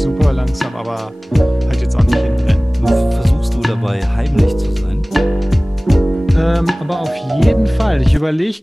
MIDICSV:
0, 0, Header, 1, 4, 480
1, 0, Start_track
1, 0, Tempo, 759494
1, 854, Time_signature, 4, 2, 24, 8
1, 5163, End_track
2, 0, Start_track
2, 0, Title_t, "Felt piano"
2, 0, Program_c, 0, 0
2, 0, Control_c, 0, 64, 127
2, 0, Note_on_c, 0, 54, 86
2, 0, Note_on_c, 0, 61, 85
2, 0, Note_on_c, 0, 64, 87
2, 0, Note_on_c, 0, 68, 80
2, 0, Note_on_c, 0, 70, 98
2, 764, Note_off_c, 0, 54, 0
2, 771, Note_off_c, 0, 61, 0
2, 777, Note_off_c, 0, 64, 0
2, 783, Note_off_c, 0, 68, 0
2, 790, Note_off_c, 0, 70, 0
2, 829, Note_on_c, 0, 47, 88
2, 842, Note_on_c, 0, 59, 79
2, 855, Note_on_c, 0, 63, 78
2, 862, Control_c, 0, 64, 0
2, 866, Note_on_c, 0, 70, 79
2, 882, Note_on_c, 0, 73, 88
2, 963, Control_c, 0, 64, 127
2, 1283, Note_off_c, 0, 47, 0
2, 1289, Note_off_c, 0, 59, 0
2, 1296, Note_off_c, 0, 63, 0
2, 1302, Note_off_c, 0, 70, 0
2, 1310, Note_off_c, 0, 73, 0
2, 1310, Note_on_c, 0, 47, 88
2, 1322, Note_on_c, 0, 59, 74
2, 1334, Note_on_c, 0, 63, 82
2, 1348, Note_on_c, 0, 70, 74
2, 1360, Note_on_c, 0, 73, 87
2, 1787, Note_on_c, 0, 46, 91
2, 1800, Note_on_c, 0, 58, 91
2, 1802, Note_off_c, 0, 47, 0
2, 1808, Note_off_c, 0, 59, 0
2, 1814, Note_off_c, 0, 63, 0
2, 1814, Note_on_c, 0, 65, 89
2, 1821, Note_off_c, 0, 70, 0
2, 1823, Control_c, 0, 64, 0
2, 1825, Note_on_c, 0, 68, 83
2, 1827, Note_off_c, 0, 73, 0
2, 1839, Note_on_c, 0, 73, 98
2, 1940, Control_c, 0, 64, 127
2, 2683, Note_off_c, 0, 46, 0
2, 2690, Note_off_c, 0, 58, 0
2, 2697, Note_off_c, 0, 65, 0
2, 2702, Note_off_c, 0, 68, 0
2, 2709, Note_off_c, 0, 73, 0
2, 2746, Note_on_c, 0, 56, 87
2, 2759, Note_on_c, 0, 63, 74
2, 2772, Note_on_c, 0, 66, 73
2, 2782, Control_c, 0, 64, 0
2, 2783, Note_on_c, 0, 70, 76
2, 2796, Note_on_c, 0, 71, 80
2, 2896, Control_c, 0, 64, 127
2, 3202, Note_off_c, 0, 56, 0
2, 3208, Note_off_c, 0, 63, 0
2, 3214, Note_off_c, 0, 66, 0
2, 3220, Note_off_c, 0, 70, 0
2, 3226, Note_off_c, 0, 71, 0
2, 3228, Note_on_c, 0, 55, 79
2, 3240, Note_on_c, 0, 62, 73
2, 3252, Note_on_c, 0, 65, 76
2, 3262, Control_c, 0, 64, 0
2, 3264, Note_on_c, 0, 69, 82
2, 3276, Note_on_c, 0, 71, 87
2, 3386, Control_c, 0, 64, 127
2, 3707, Note_on_c, 0, 54, 94
2, 3720, Note_on_c, 0, 61, 92
2, 3721, Note_off_c, 0, 55, 0
2, 3727, Note_off_c, 0, 62, 0
2, 3733, Note_off_c, 0, 65, 0
2, 3733, Note_on_c, 0, 64, 76
2, 3739, Note_off_c, 0, 69, 0
2, 3743, Control_c, 0, 64, 0
2, 3745, Note_off_c, 0, 71, 0
2, 3746, Note_on_c, 0, 68, 92
2, 3757, Note_on_c, 0, 70, 95
2, 3860, Control_c, 0, 64, 127
2, 4217, Note_on_c, 0, 80, 62
2, 4365, Note_off_c, 0, 80, 0
2, 4376, Note_on_c, 0, 78, 66
2, 4452, Note_off_c, 0, 78, 0
2, 4456, Note_on_c, 0, 75, 70
2, 4603, Note_off_c, 0, 54, 0
2, 4605, Note_off_c, 0, 75, 0
2, 4610, Note_off_c, 0, 61, 0
2, 4613, Note_on_c, 0, 76, 69
2, 4616, Note_off_c, 0, 64, 0
2, 4623, Note_off_c, 0, 68, 0
2, 4628, Note_off_c, 0, 70, 0
2, 4670, Note_on_c, 0, 47, 84
2, 4681, Note_on_c, 0, 59, 78
2, 4692, Note_on_c, 0, 63, 73
2, 4702, Control_c, 0, 64, 0
2, 4707, Note_on_c, 0, 70, 79
2, 4719, Note_on_c, 0, 73, 92
2, 4793, Control_c, 0, 64, 127
2, 4840, Note_off_c, 0, 76, 0
2, 5123, Note_off_c, 0, 47, 0
2, 5129, Note_off_c, 0, 59, 0
2, 5134, Note_off_c, 0, 63, 0
2, 5142, Note_off_c, 0, 70, 0
2, 5148, Note_off_c, 0, 73, 0
2, 5163, End_track
3, 0, Start_track
3, 0, Title_t, "Sub bass"
3, 0, Program_c, 1, 38
3, 59, Note_on_c, 1, 34, 47
3, 90, Note_off_c, 1, 34, 0
3, 139, Note_on_c, 1, 34, 77
3, 338, Note_off_c, 1, 34, 0
3, 860, Note_on_c, 1, 35, 111
3, 1792, Note_off_c, 1, 35, 0
3, 1820, Note_on_c, 1, 34, 87
3, 2019, Note_off_c, 1, 34, 0
3, 2058, Note_on_c, 1, 34, 86
3, 2258, Note_off_c, 1, 34, 0
3, 2300, Note_on_c, 1, 46, 107
3, 2499, Note_off_c, 1, 46, 0
3, 2540, Note_on_c, 1, 34, 89
3, 2739, Note_off_c, 1, 34, 0
3, 2778, Note_on_c, 1, 32, 103
3, 3180, Note_off_c, 1, 32, 0
3, 3258, Note_on_c, 1, 31, 109
3, 3660, Note_off_c, 1, 31, 0
3, 3733, Note_on_c, 1, 30, 104
3, 3866, Note_off_c, 1, 30, 0
3, 3897, Note_on_c, 1, 34, 45
3, 3928, Note_off_c, 1, 34, 0
3, 3978, Note_on_c, 1, 34, 87
3, 4178, Note_off_c, 1, 34, 0
3, 4695, Note_on_c, 1, 35, 107
3, 5163, Note_off_c, 1, 35, 0
3, 5163, End_track
4, 0, Start_track
4, 0, Title_t, "Drums"
4, 134, Note_on_c, 9, 36, 77
4, 138, Note_on_c, 9, 82, 46
4, 147, Note_on_c, 9, 42, 62
4, 197, Note_off_c, 9, 36, 0
4, 202, Note_off_c, 9, 82, 0
4, 210, Note_off_c, 9, 42, 0
4, 297, Note_on_c, 9, 82, 44
4, 301, Note_on_c, 9, 42, 49
4, 360, Note_off_c, 9, 82, 0
4, 364, Note_off_c, 9, 42, 0
4, 367, Note_on_c, 9, 82, 60
4, 381, Note_on_c, 9, 42, 78
4, 387, Note_on_c, 9, 37, 102
4, 430, Note_off_c, 9, 82, 0
4, 444, Note_off_c, 9, 42, 0
4, 451, Note_off_c, 9, 37, 0
4, 537, Note_on_c, 9, 42, 34
4, 601, Note_off_c, 9, 42, 0
4, 612, Note_on_c, 9, 82, 52
4, 628, Note_on_c, 9, 42, 61
4, 675, Note_off_c, 9, 82, 0
4, 691, Note_off_c, 9, 42, 0
4, 775, Note_on_c, 9, 42, 41
4, 838, Note_off_c, 9, 42, 0
4, 851, Note_on_c, 9, 82, 64
4, 855, Note_on_c, 9, 36, 109
4, 860, Note_on_c, 9, 42, 75
4, 914, Note_off_c, 9, 82, 0
4, 918, Note_off_c, 9, 36, 0
4, 923, Note_off_c, 9, 42, 0
4, 1018, Note_on_c, 9, 42, 35
4, 1082, Note_off_c, 9, 42, 0
4, 1093, Note_on_c, 9, 82, 42
4, 1096, Note_on_c, 9, 42, 80
4, 1157, Note_off_c, 9, 82, 0
4, 1159, Note_off_c, 9, 42, 0
4, 1258, Note_on_c, 9, 36, 91
4, 1270, Note_on_c, 9, 42, 47
4, 1319, Note_on_c, 9, 82, 74
4, 1321, Note_off_c, 9, 36, 0
4, 1333, Note_off_c, 9, 42, 0
4, 1338, Note_on_c, 9, 42, 84
4, 1346, Note_on_c, 9, 37, 121
4, 1382, Note_off_c, 9, 82, 0
4, 1401, Note_off_c, 9, 42, 0
4, 1409, Note_off_c, 9, 37, 0
4, 1510, Note_on_c, 9, 42, 38
4, 1564, Note_on_c, 9, 82, 46
4, 1573, Note_off_c, 9, 42, 0
4, 1574, Note_on_c, 9, 36, 92
4, 1578, Note_on_c, 9, 42, 70
4, 1627, Note_off_c, 9, 82, 0
4, 1637, Note_off_c, 9, 36, 0
4, 1642, Note_off_c, 9, 42, 0
4, 1732, Note_on_c, 9, 82, 52
4, 1734, Note_on_c, 9, 42, 50
4, 1795, Note_off_c, 9, 82, 0
4, 1798, Note_off_c, 9, 42, 0
4, 1807, Note_on_c, 9, 82, 61
4, 1820, Note_on_c, 9, 42, 90
4, 1870, Note_off_c, 9, 82, 0
4, 1883, Note_off_c, 9, 42, 0
4, 1968, Note_on_c, 9, 42, 35
4, 2031, Note_off_c, 9, 42, 0
4, 2054, Note_on_c, 9, 36, 75
4, 2057, Note_on_c, 9, 82, 45
4, 2066, Note_on_c, 9, 42, 62
4, 2117, Note_off_c, 9, 36, 0
4, 2120, Note_off_c, 9, 82, 0
4, 2129, Note_off_c, 9, 42, 0
4, 2216, Note_on_c, 9, 82, 43
4, 2223, Note_on_c, 9, 42, 48
4, 2279, Note_off_c, 9, 82, 0
4, 2285, Note_on_c, 9, 82, 60
4, 2286, Note_off_c, 9, 42, 0
4, 2299, Note_on_c, 9, 42, 85
4, 2305, Note_on_c, 9, 37, 105
4, 2348, Note_off_c, 9, 82, 0
4, 2362, Note_off_c, 9, 42, 0
4, 2368, Note_off_c, 9, 37, 0
4, 2451, Note_on_c, 9, 42, 31
4, 2514, Note_off_c, 9, 42, 0
4, 2530, Note_on_c, 9, 82, 50
4, 2542, Note_on_c, 9, 42, 67
4, 2544, Note_on_c, 9, 37, 35
4, 2593, Note_off_c, 9, 82, 0
4, 2605, Note_off_c, 9, 42, 0
4, 2607, Note_off_c, 9, 37, 0
4, 2693, Note_on_c, 9, 42, 46
4, 2756, Note_off_c, 9, 42, 0
4, 2767, Note_on_c, 9, 82, 65
4, 2773, Note_on_c, 9, 36, 103
4, 2778, Note_on_c, 9, 42, 71
4, 2830, Note_off_c, 9, 82, 0
4, 2836, Note_off_c, 9, 36, 0
4, 2841, Note_off_c, 9, 42, 0
4, 2936, Note_on_c, 9, 42, 33
4, 2999, Note_off_c, 9, 42, 0
4, 3010, Note_on_c, 9, 42, 74
4, 3012, Note_on_c, 9, 82, 42
4, 3074, Note_off_c, 9, 42, 0
4, 3075, Note_off_c, 9, 82, 0
4, 3185, Note_on_c, 9, 42, 52
4, 3231, Note_on_c, 9, 82, 74
4, 3249, Note_off_c, 9, 42, 0
4, 3253, Note_on_c, 9, 42, 81
4, 3261, Note_on_c, 9, 37, 116
4, 3295, Note_off_c, 9, 82, 0
4, 3316, Note_off_c, 9, 42, 0
4, 3325, Note_off_c, 9, 37, 0
4, 3425, Note_on_c, 9, 42, 38
4, 3482, Note_on_c, 9, 82, 47
4, 3488, Note_off_c, 9, 42, 0
4, 3491, Note_on_c, 9, 36, 89
4, 3494, Note_on_c, 9, 42, 72
4, 3545, Note_off_c, 9, 82, 0
4, 3554, Note_off_c, 9, 36, 0
4, 3557, Note_off_c, 9, 42, 0
4, 3649, Note_on_c, 9, 82, 49
4, 3653, Note_on_c, 9, 42, 48
4, 3712, Note_off_c, 9, 82, 0
4, 3716, Note_off_c, 9, 42, 0
4, 3726, Note_on_c, 9, 82, 69
4, 3728, Note_on_c, 9, 36, 93
4, 3739, Note_on_c, 9, 42, 93
4, 3789, Note_off_c, 9, 82, 0
4, 3791, Note_off_c, 9, 36, 0
4, 3802, Note_off_c, 9, 42, 0
4, 3973, Note_on_c, 9, 36, 72
4, 3976, Note_on_c, 9, 82, 45
4, 3987, Note_on_c, 9, 42, 66
4, 4037, Note_off_c, 9, 36, 0
4, 4040, Note_off_c, 9, 82, 0
4, 4050, Note_off_c, 9, 42, 0
4, 4136, Note_on_c, 9, 82, 45
4, 4143, Note_on_c, 9, 42, 47
4, 4199, Note_off_c, 9, 82, 0
4, 4206, Note_off_c, 9, 42, 0
4, 4209, Note_on_c, 9, 82, 67
4, 4222, Note_on_c, 9, 42, 85
4, 4228, Note_on_c, 9, 37, 99
4, 4272, Note_off_c, 9, 82, 0
4, 4285, Note_off_c, 9, 42, 0
4, 4291, Note_off_c, 9, 37, 0
4, 4372, Note_on_c, 9, 42, 35
4, 4436, Note_off_c, 9, 42, 0
4, 4451, Note_on_c, 9, 82, 51
4, 4462, Note_on_c, 9, 42, 59
4, 4514, Note_off_c, 9, 82, 0
4, 4525, Note_off_c, 9, 42, 0
4, 4610, Note_on_c, 9, 42, 43
4, 4673, Note_off_c, 9, 42, 0
4, 4689, Note_on_c, 9, 82, 66
4, 4692, Note_on_c, 9, 36, 112
4, 4694, Note_on_c, 9, 42, 74
4, 4752, Note_off_c, 9, 82, 0
4, 4755, Note_off_c, 9, 36, 0
4, 4757, Note_off_c, 9, 42, 0
4, 4849, Note_on_c, 9, 42, 32
4, 4912, Note_off_c, 9, 42, 0
4, 4930, Note_on_c, 9, 42, 79
4, 4933, Note_on_c, 9, 82, 41
4, 4994, Note_off_c, 9, 42, 0
4, 4997, Note_off_c, 9, 82, 0
4, 5095, Note_on_c, 9, 36, 89
4, 5103, Note_on_c, 9, 42, 54
4, 5158, Note_off_c, 9, 36, 0
4, 5163, Note_off_c, 9, 42, 0
4, 5163, End_track
0, 0, End_of_file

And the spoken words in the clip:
super langsam, aber halt jetzt auch nicht hinrennen. Versuchst du dabei heimlich zu sein? Ähm, aber auf jeden Fall. Ich überlege